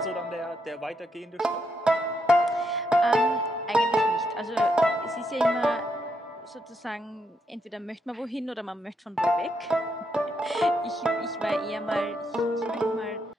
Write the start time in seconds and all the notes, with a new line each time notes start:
Already playing: E4 E5
1.39 A4
1.45 F4
1.87 E4 E5
2.29 F4 F5
2.92 F4 F5
3.13 A4 A5
3.75 A#4 A#5
3.94 A4 A5
4.34 F4
4.57 F4 F5
4.78 E4
4.82 E5
5.41 E4
5.45 E5
5.63 D4 D5
9.18 A5
9.24 F4 F5
9.70 E4 E5
10.14 D4 D5
10.39 F5 A5
10.46 E5
10.50 D5
10.55 A4 A#4
10.61 F4 F5
11.06 E4 E5
11.41 E4 E5
11.49 D4 D5
11.88 D4 E5
11.96 D5
12.34 A#3
12.38 A#4
12.62 F4 A4
12.69 E4
12.74 A#3 D4
12.81 A3 A4